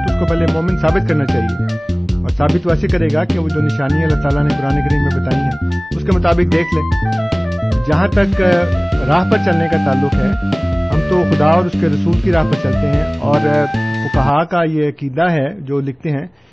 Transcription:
Already playing: G5
0.08 F2 E5, kick, closed hi-hat
0.28 kick, closed hi-hat
0.38 F2
0.48 F5, snare, closed hi-hat
0.68 D2, kick, closed hi-hat
0.88 G5, kick, closed hi-hat
0.99 A2
1.08 F5, closed hi-hat
1.28 F2 G5, snare, closed hi-hat
1.48 F5, closed hi-hat
1.59 A2
1.68 D5, closed hi-hat
1.88 F2, closed hi-hat
2.09 F2, kick, closed hi-hat
2.29 kick, closed hi-hat
2.39 F2
2.49 snare, closed hi-hat
2.69 D2, kick, snare, closed hi-hat
2.90 kick, closed hi-hat
3.00 A2
3.10 snare, closed hi-hat
3.29 F2, snare, closed hi-hat
3.50 F5, closed hi-hat
3.59 A2
3.70 closed hi-hat
3.90 F2 A5, closed hi-hat
4.10 D2 F5, kick, closed hi-hat
4.30 kick, closed hi-hat
4.40 D2
4.50 G5, snare, closed hi-hat
4.70 C2, kick, snare, closed hi-hat
4.90 A5, kick, closed hi-hat
5.00 F2
5.11 F5, closed hi-hat
5.30 D2 G5, snare, closed hi-hat
5.51 F5, closed hi-hat
5.61 F2
5.70 A5, closed hi-hat
5.91 D2, closed hi-hat
6.11 F2, kick, closed hi-hat
6.31 kick, closed hi-hat
6.42 F2
6.52 B5, snare, closed hi-hat
6.72 E2 C6, closed hi-hat
6.91 A5, kick, closed hi-hat
7.02 A2 G5
7.12 snare, closed hi-hat
7.18 E5
7.32 F2, snare, closed hi-hat
7.45 D5
7.52 closed hi-hat
7.57 E5
7.62 A2
7.71 C5, kick, closed hi-hat
7.92 F2, closed hi-hat
8.12 G2, kick, ride
8.22 G3
8.32 D5, kick, ride
8.42 G2
8.52 snare, ride
8.61 F2
8.72 E5, kick, snare, ride
8.92 D2 F5, kick, snare, ride
9.12 ride
9.23 G2
9.32 G5, snare, ride
9.53 ride
9.72 G2, ride
9.93 ride
10.12 G2 F5, kick, ride
10.22 G3
10.33 kick, ride
10.42 G2
10.53 E5, snare, ride
10.63 F2
10.73 kick, ride
10.93 D2 D5, kick, ride
11.13 ride
11.23 G2
11.32 snare, ride
11.53 ride
11.73 G2, ride
11.93 ride
12.13 A2, kick, ride
12.23 A2
12.33 C5, kick, ride
12.43 A2
12.53 D5, snare, ride
12.63 G2
12.73 E5, kick, ride
12.93 E2, kick, ride
13.14 ride
13.23 A2
13.33 G5, snare, ride
13.54 ride
13.74 A2 A5, ride
13.94 ride
14.14 A2 G5, kick, ride
14.24 A2

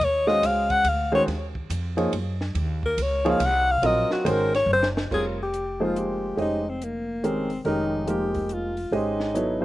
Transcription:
0.00 D#2, ride
0.04 C#5
0.27 G#3 C#4 F#4 C5 D#5 F5, snare
0.43 C#2 F5, hi-hat pedal, ride
0.70 F#5, kick, ride
0.84 D2, hi-hat pedal, ride
0.88 F5
1.12 D#3 G#3 C#4 F#4 C5 C#5
1.27 D#2, snare, ride
1.55 kick
1.70 F2, hi-hat pedal, ride
1.97 F3 A#3 D#4 G#4 C#5, ride
2.13 F#2, ride
2.41 snare
2.55 D#2, ride
2.83 A#4, kick
2.97 C#2, hi-hat pedal, ride
3.02 C#5
3.25 F3 A#3 D#4 G#4 C#5, ride
3.30 F5
3.40 C2, hi-hat pedal, ride
3.45 F#5
3.71 F5
3.82 A#1 F#3 C4 F4 A#4 D#5, ride
3.86 D#5
4.11 F#4, snare
4.25 G#1 D#3 G#3 C#4 F#4 C5, hi-hat pedal, ride
4.30 A#4
4.54 C#5, snare, ride
4.66 F#1
4.73 C5
4.83 snare
4.97 snare
5.11 F1 G3 C4 F4 G#4 A#4 C#5, kick, crash
5.43 G4
5.54 closed hi-hat
5.80 F3 G#3 A#3 D#4 C5
5.84 F4
5.96 G4, closed hi-hat
6.37 F1 G#3 C#4 G4 C5 D#5, open hi-hat
6.42 D#4
6.69 C4
6.82 A#3, closed hi-hat
7.23 D#3 G#3 C4 C#4 G4 A#4, closed hi-hat
7.50 open hi-hat
7.65 F1 D#3 G#3 C#4 D#4 G4 A#4, open hi-hat
8.07 F3 G#3 A#3 D#4 G4 A#4, closed hi-hat
8.34 kick, open hi-hat
8.49 closed hi-hat
8.54 F4
8.77 open hi-hat
8.91 G#1 G#3 C#4 G4 C5 D#5, open hi-hat
8.96 D#4
9.20 snare
9.34 F#3 B3 E4 A4 C#5, closed hi-hat
9.61 F3 A#3

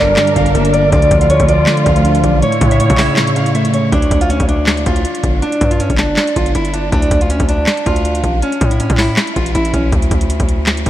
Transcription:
Already playing: G1 G2 G3 D4 A#4
0.00 D3 D5
0.17 G2, snare, clap, closed hi-hat
0.27 closed hi-hat
0.36 G1 D3 F5, kick, closed hi-hat
0.46 closed hi-hat
0.55 G1 A#3 E5, closed hi-hat
0.65 closed hi-hat
0.73 D4 D5, closed hi-hat
0.92 D2 D3 A3 F4 D5, kick, closed hi-hat
1.02 closed hi-hat
1.11 D2 F3, kick, closed hi-hat
1.21 F5, closed hi-hat
1.30 D3 C#5, closed hi-hat
1.40 D2, kick, closed hi-hat
1.49 F3 D5, closed hi-hat
1.67 D3, snare, clap, closed hi-hat
1.77 closed hi-hat
1.86 D2 F3 F5, kick, closed hi-hat
1.96 closed hi-hat
2.04 D4, closed hi-hat
2.15 closed hi-hat
2.23 A1 D5, kick, closed hi-hat
2.42 A2 E4 C#5, closed hi-hat
2.52 closed hi-hat
2.61 A2 C#3, kick, closed hi-hat
2.71 E5, closed hi-hat
2.80 A2 C#5, closed hi-hat
2.90 A2, kick, closed hi-hat
2.98 C#3 E5, snare, clap, open hi-hat
3.17 A2, snare, clap, closed hi-hat
3.27 closed hi-hat
3.36 C#3 F5, closed hi-hat
3.46 closed hi-hat
3.55 A3 E5, closed hi-hat
3.65 closed hi-hat
3.73 C#4 C#5, closed hi-hat
3.92 D2 D4, kick, closed hi-hat
4.02 closed hi-hat
4.11 D2, kick, closed hi-hat
4.21 F4, closed hi-hat
4.30 C#4, closed hi-hat
4.40 D2, kick, closed hi-hat
4.48 D4, closed hi-hat
4.67 snare, clap, closed hi-hat
4.77 closed hi-hat
4.86 D2 F4, kick, closed hi-hat
4.96 closed hi-hat
5.05 closed hi-hat
5.15 closed hi-hat
5.24 G1, kick, closed hi-hat
5.42 D4, closed hi-hat
5.52 closed hi-hat
5.61 G2, kick, closed hi-hat
5.71 F4, closed hi-hat
5.80 C#4, closed hi-hat
5.90 G1, kick, closed hi-hat
5.98 D4, snare, clap, closed hi-hat
6.17 snare, clap, closed hi-hat
6.27 closed hi-hat
6.36 G1 F4, kick, closed hi-hat
6.46 closed hi-hat
6.55 G1 E4, closed hi-hat
6.65 closed hi-hat
6.74 D4, closed hi-hat
6.92 D2 D4, kick, closed hi-hat
7.02 closed hi-hat
7.11 D2, kick, closed hi-hat
7.21 F4, closed hi-hat
7.30 C#4, closed hi-hat
7.40 D2, kick, closed hi-hat
7.49 D4, closed hi-hat
7.67 snare, clap, closed hi-hat
7.77 closed hi-hat
7.86 D2 F4, kick, closed hi-hat
7.96 closed hi-hat
8.05 closed hi-hat
8.15 closed hi-hat
8.24 A1, kick, closed hi-hat
8.42 C#4, closed hi-hat
8.52 closed hi-hat
8.61 A2, kick, closed hi-hat
8.71 E4, closed hi-hat
8.80 C#4, closed hi-hat
8.90 A2, kick, closed hi-hat
8.98 E4, snare, clap, open hi-hat
9.17 snare, clap, closed hi-hat
9.27 closed hi-hat
9.36 A1 F4, kick, closed hi-hat
9.46 closed hi-hat
9.55 A1 E4, closed hi-hat
9.65 closed hi-hat
9.73 A1 C#4, kick, closed hi-hat
9.92 D2, kick, closed hi-hat
10.02 closed hi-hat
10.11 D2, kick, closed hi-hat
10.21 closed hi-hat
10.30 closed hi-hat
10.40 D2, kick, closed hi-hat
10.49 closed hi-hat
10.67 snare, clap, closed hi-hat
10.77 closed hi-hat
10.86 closed hi-hat

